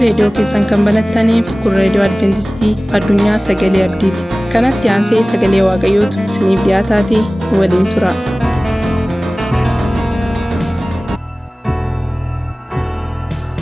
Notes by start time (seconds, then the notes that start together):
Already playing: D#2 D#3 A#3 C#4 F#4
0.07 pandeiro
0.19 A#3 B3 C#4 F#4, pandeiro
0.35 D#2 A#2 C4, pandeiro
0.50 A#3 C#4 F#4, pandeiro
0.62 pandeiro
0.75 D#3 A3 A#3 C4, pandeiro
0.91 F2 A3, pandeiro
1.06 D#3 A3 C4, pandeiro
1.18 D#3 A3 C4, pandeiro
1.31 F3, pandeiro
1.47 C2 C3 A3, pandeiro
1.62 D#3 A3 C4, pandeiro
1.75 D#3 A3 C4, pandeiro
1.88 pandeiro
2.04 F2 D#3 A3 C4, pandeiro
2.19 pandeiro
2.31 D#1, pandeiro
2.45 D#3 A3 C4, pandeiro
2.61 F1 C3, pandeiro
2.76 D#3 A3 C4, pandeiro
2.88 A1 D#3, pandeiro
3.01 F3 G#3 C#4, pandeiro
3.17 A#1 A#2 G#4 C#5 F5 A#5, pandeiro
3.33 C#5 F5 A#5, pandeiro
3.45 D#3, muted cavaquinho stroke, pandeiro
3.57 F3 G#3 C#4 C#5 F5 A#5, pandeiro
3.74 F2, pandeiro
3.88 C#5 F5 A#5, pandeiro
4.01 F3 G#3 C#4 G#4 C#5 F5 A#5, pandeiro
4.14 pandeiro
4.29 A#1 A#2 F3 G#3 C#4 G#4 C#5 F5 A#5, pandeiro
4.45 C#5 F5 A#5, pandeiro
4.58 muted cavaquinho stroke, pandeiro
4.71 F3 G#3 C#4 C#5 F5 A#5, pandeiro
4.87 F2 A#2 G#3 G#4 C#5 F5 A#5, pandeiro
5.02 C#5 F5 A#5, pandeiro
5.13 F3 G#3 A#3 C#4 G#4 C#5 F5 A#5, pandeiro
5.26 C#5 F5 A#5, pandeiro
5.43 C2 C3 G3 A#3 E4 A#4 C5 E5, pandeiro
5.58 A#4 C5 E5, pandeiro
5.70 G3 A#3 E4, muted cavaquinho stroke, pandeiro
5.83 A#4 C5 E5, pandeiro
6.00 G2 C4, pandeiro
6.14 G3 A3 A#3 E4 A#4 C5 E5, pandeiro
6.27 A#3 E4 A#4 C5 E5, pandeiro
6.41 pandeiro
6.56 C2 C3 G3 A#3 E4 A#4 C5 E5, pandeiro
6.71 A#4 C5 E5, pandeiro
6.84 muted cavaquinho stroke, pandeiro
6.96 G3 A#3 E4 A#4 C5 E5, pandeiro
7.13 E2 G2 E4 A#4 C5 E5, pandeiro
7.28 A#4 C5 E5, pandeiro
7.40 E3 G3 A#3 E4 A#4 C5 E5, pandeiro
7.53 A#4 C5 E5, pandeiro
7.68 F2 D#3 F3 A3 C4 F4 A4 C5 D#5, pandeiro
7.84 D#3 A3 C4 A4 C5 D#5, pandeiro
7.96 D#3 A3 C4, muted cavaquinho stroke, pandeiro
8.09 B3 A4 C5 D#5, pandeiro
8.26 C2 C3, pandeiro
8.40 A#3 A4 C5 D#5, pandeiro
8.53 D#3 A3 C4 F4 A4 C5 D#5, pandeiro
8.64 A3, pandeiro
8.82 F2 D#3 A3 C4 F4 A4 C5 D#5, pandeiro
8.97 A4 C5 D#5, pandeiro
9.07 F3, muted cavaquinho stroke, pandeiro
9.22 D#3 A3 C4 A4 C5 D#5, pandeiro
9.37 B1 A3 F4 A4 C5 D#5, pandeiro
9.52 D#3 A3 C5 D#5, pandeiro
9.56 A3 C4 A4
9.64 A#3 F4 A4 C5 D#5, pandeiro
9.79 F3 G#3 C#4 A4 C5 D#5, pandeiro
9.95 A#1 A#2 G#4 C#5 F5 A#5, pandeiro
10.10 F3 G#3 C#4 C#5 F5 A#5, pandeiro
10.22 F3 G#3 C#4, muted cavaquinho stroke, pandeiro
10.35 C#5 F5 A#5, pandeiro
10.51 F2 F3 G#3 C#4, pandeiro
10.66 C#5 F5 A#5, pandeiro
10.78 F3 G#3 C#4 G#4 C#5 F5 A#5, pandeiro
10.91 pandeiro
11.08 A#1 A#2 F3 G#3 C#4 G#4 C#5 F5 A#5, pandeiro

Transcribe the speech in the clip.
reediyoo keessan kan banattaniif kun reediyoo adventistii addunyaa sagalee abdiiti kanatti aansee sagalee waaqayyootu isiniif dhiyaataatii nu waliin tura.